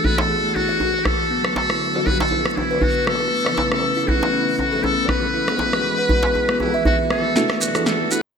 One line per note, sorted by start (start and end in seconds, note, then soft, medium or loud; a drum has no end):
0.00 1.27 E3 medium
0.00 1.29 A3 medium
0.00 1.29 D4 medium
0.00 3.28 F#4 medium
0.05 0.12 A4 medium
0.05 0.20 B4 loud
0.05 djembe bass medium
0.18 0.56 A4 loud
0.18 djembe slap loud
0.30 0.43 G#4 medium
0.44 0.54 A3 medium
0.55 1.07 F#4 medium
0.55 0.68 F#4 medium
0.55 djembe tone medium
0.69 0.75 D5 medium
0.80 0.93 F#4 medium
0.80 djembe tone medium
1.05 1.18 A3 medium
1.05 1.55 A4 loud
1.05 cross-stick medium
1.05 djembe bass medium
1.31 3.30 D3 medium
1.31 3.30 F#3 medium
1.31 1.44 B3 medium
1.31 7.32 B3 medium
1.31 7.32 B4 medium
1.45 1.55 F#3 medium
1.45 cross-stick medium
1.56 2.08 A4 loud
1.56 djembe slap medium
1.56 djembe tone medium
1.70 1.81 E4 medium
1.70 cross-stick medium
1.95 2.05 F#4 medium
2.06 2.14 F#4 medium
2.06 2.19 B4 loud
2.06 djembe bass medium
2.20 2.58 A4 loud
2.20 djembe slap medium
2.31 2.45 E4 medium
2.31 djembe tone medium
2.45 2.56 F#3 medium
2.45 cross-stick medium
2.56 2.69 D4 medium
2.56 2.83 E4 medium
2.56 djembe tone medium
2.71 2.77 B4 medium
2.81 2.95 D4 medium
2.81 3.09 F#4 medium
2.81 djembe bass medium
3.07 3.20 F#3 medium
3.07 3.71 A4 loud
3.07 cross-stick medium
3.32 5.32 C#3 medium
3.32 3.46 A3 medium
3.32 5.32 A3 medium
3.32 5.32 E4 medium
3.46 3.57 E3 medium
3.46 cross-stick medium
3.58 djembe slap medium
3.58 djembe tone medium
3.71 3.82 C#4 medium
3.71 4.09 A4 medium
3.71 cross-stick medium
3.97 4.07 E4 medium
4.08 4.16 E4 medium
4.08 4.58 F#4 loud
4.08 djembe bass medium
4.23 djembe slap medium
4.33 4.47 C#4 medium
4.47 4.58 E3 medium
4.58 4.71 C#4 medium
4.58 4.85 F#4 medium
4.58 djembe tone medium
4.72 4.78 A4 loud
4.83 4.97 C#4 medium
4.83 5.10 A4 medium
4.83 djembe tone medium
5.09 5.21 E3 medium
5.09 6.60 B4 loud
5.09 cross-stick medium
5.09 djembe bass medium
5.34 7.34 E3 medium
5.34 7.34 G#3 medium
5.34 5.47 E4 medium
5.34 7.34 F#4 medium
5.48 5.59 B3 medium
5.48 cross-stick medium
5.59 djembe slap medium
5.59 djembe tone soft
5.73 5.84 G#4 medium
5.73 cross-stick medium
5.98 6.08 B4 medium
6.09 6.17 B4 medium
6.09 djembe bass medium
6.23 djembe slap medium
6.35 6.48 G#4 medium
6.35 djembe tone medium
6.49 6.59 B3 medium
6.49 cross-stick medium
6.60 6.84 E4 medium
6.60 6.73 G#4 medium
6.60 djembe tone medium
6.74 6.80 E5 medium
6.85 6.97 F#4 medium
6.85 6.98 G#4 medium
6.85 djembe bass loud
7.10 7.23 B3 medium
7.10 7.62 A4 medium
7.10 cross-stick medium
7.36 8.21 E3 medium
7.36 8.21 A3 medium
7.36 7.49 D4 medium
7.36 8.21 D4 medium
7.36 7.43 D4 medium
7.36 7.43 E4 medium
7.36 8.21 F#4 medium
7.36 7.43 F#4 medium
7.36 7.43 A4 loud
7.36 snare soft
7.36 shekere soft
7.49 7.60 A3 medium
7.49 cross-stick medium
7.61 7.85 F#4 medium
7.61 shekere medium
7.75 8.09 D4 medium
7.75 8.09 E4 medium
7.75 8.09 F#4 medium
7.75 7.85 G#4 medium
7.75 8.09 A4 medium
7.75 cross-stick medium
7.75 shekere soft
7.86 8.13 A4 medium
7.86 snare soft
7.86 shekere soft
8.00 8.10 A4 medium
8.11 8.18 D4 medium
8.11 8.18 E4 medium
8.11 8.18 F#4 medium
8.11 8.19 A4 medium
8.11 8.18 A4 loud
8.11 8.21 B4 loud
8.11 shekere medium